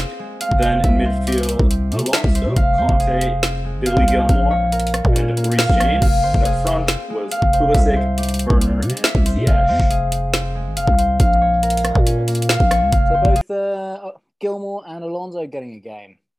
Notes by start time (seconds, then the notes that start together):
Already playing: A#3 C4 G#4 C5 F5
0.19 G#3
0.41 F5, closed hi-hat
0.51 F1, kick
0.62 C5, closed hi-hat
0.84 C2 E5, kick, closed hi-hat
1.05 C5
1.27 G4, closed hi-hat
1.32 closed hi-hat
1.38 closed hi-hat
1.43 closed hi-hat
1.49 closed hi-hat
1.59 C2, kick
1.70 C4, closed hi-hat
1.92 C3 G3, closed hi-hat
1.99 closed hi-hat
2.06 closed hi-hat
2.13 E5, snare
2.24 C2, kick
2.35 C5, closed hi-hat
2.46 C3
2.56 F1 F5, kick, closed hi-hat
2.78 F2 C5
2.89 F1, kick
3.00 G#4, closed hi-hat
3.21 closed hi-hat
3.43 C4, snare, closed hi-hat
3.64 G#3
3.75 G#1
3.86 F1 F5, closed hi-hat
3.97 C2, kick
4.08 C5, closed hi-hat
4.29 A#1 F5, kick, closed hi-hat
4.51 C#5
4.72 A#4, closed hi-hat
4.80 closed hi-hat
4.87 closed hi-hat
4.94 cross-stick, closed hi-hat
5.05 A#2, kick
5.15 C#4, closed hi-hat
5.37 A#3, closed hi-hat
5.44 closed hi-hat
5.52 closed hi-hat
5.59 F5, snare
5.70 A#1, kick
5.80 C#5, cross-stick, closed hi-hat
5.91 C#2
6.02 F1 F5, kick, closed hi-hat, crash
6.23 G1 C5
6.34 F1, kick
6.45 G#4, closed hi-hat
6.67 closed hi-hat
6.88 C4, snare, closed hi-hat
7.10 G#3
7.32 F5, closed hi-hat
7.42 F1, kick
7.53 C5, closed hi-hat
7.74 C2 E5, kick, closed hi-hat
7.96 C5
8.18 G4, closed hi-hat
8.23 closed hi-hat
8.29 closed hi-hat
8.34 closed hi-hat
8.39 closed hi-hat
8.50 C2, kick
8.61 C4, closed hi-hat
8.83 C3 G3, closed hi-hat
8.90 closed hi-hat
8.97 closed hi-hat
9.04 E5, snare
9.15 C2, kick
9.26 C5, closed hi-hat
9.36 C3
9.47 F1 F5, kick, closed hi-hat
9.69 F2 C5
9.80 F1, kick
9.90 G#4, closed hi-hat
10.12 closed hi-hat
10.33 C4, snare, closed hi-hat
10.55 G#3
10.66 G#1
10.77 F1 F5, closed hi-hat
10.87 C2, kick
10.98 C5, closed hi-hat
11.20 A#1 F5, kick, closed hi-hat
11.41 C#5
11.63 A#4, closed hi-hat
11.70 closed hi-hat
11.77 closed hi-hat
11.85 cross-stick, closed hi-hat
11.95 A#2, kick
12.06 C#4, closed hi-hat
12.28 A#3, closed hi-hat
12.35 closed hi-hat
12.42 closed hi-hat
12.49 F5, snare
12.60 A#1, kick
12.71 C#5, cross-stick, closed hi-hat
12.82 C#2
12.92 F1 F5, kick, closed hi-hat
13.14 G1 C5
13.25 F1, kick
13.36 G#4, closed hi-hat